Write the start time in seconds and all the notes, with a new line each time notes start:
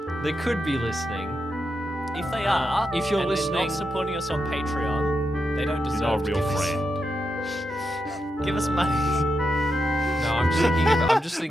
Already playing: G2 B3 D4 G4
0.06 E2 G4
0.44 B3
0.79 G4
1.15 D4 A4
1.51 B3 B4
1.86 G4
2.15 F#5
2.21 C2 E5
2.57 C4
2.92 A4 D5
3.26 E4
3.60 C4 A4
3.95 A4
4.30 D2 F#4
4.65 C4
5.00 A4
5.34 D4 G4
5.67 C4 A4
6.01 A4
6.33 G2 D5
6.69 B3
7.03 G4 C5
7.37 B4
7.70 G4 B4
8.05 D4
8.38 D2 A4
8.73 C4
9.07 F#4
9.39 D4 B4
9.71 C4 C5
10.06 F#4
10.39 E2 B4
10.73 B3